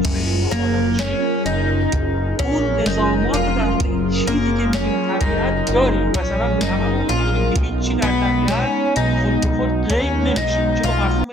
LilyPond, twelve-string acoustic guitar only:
\new Staff \with { instrumentName = "Twelve-string acoustic guitar" } { \time 4/4 \key fis \major \tempo 4 = 64 r8 ais8 cis'8 dis'4 cis'8 dis'8 eis'8 | r8 ais8 cis'8 dis'4 cis'8 dis'8 eis'8 | r8 b8 cis'8 dis'4 cis'8 dis'8 eis'8 | }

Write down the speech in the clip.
چه بهشون آگاه نباشیم. اون نظامات رو در مورد این چیزی که میگیم طبیعت داریم. مثلا هممون می‌دونیم که هیچی در طبیعت خود به خود غیب نمیشه. چه با مفهوم